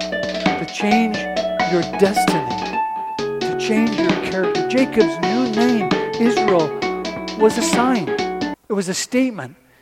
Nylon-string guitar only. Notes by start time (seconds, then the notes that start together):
0.12 D5
0.34 E5
0.46 F#5
0.80 G#5
0.91 F#5
1.14 D5
1.36 E5
1.60 F#5
1.93 G#5
2.16 F#5
2.28 A5
2.62 G#5
2.73 A5
3.19 G#4
3.41 F#4
3.76 D4
3.98 E4
4.10 F#4
4.43 G#4
4.55 F#4
4.78 D4
5.01 E4
5.23 F#4
5.57 G#4
5.80 F#4
5.92 A4
6.26 G#4
6.37 F#4
6.60 G#4
6.82 F#4
7.04 E4
7.39 D4
7.61 E4
7.73 F#4
8.07 G#4
8.18 F#4
8.42 D4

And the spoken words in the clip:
to change your destiny to change your character. Jacob's new name, Israel, was a sign, it was a statement.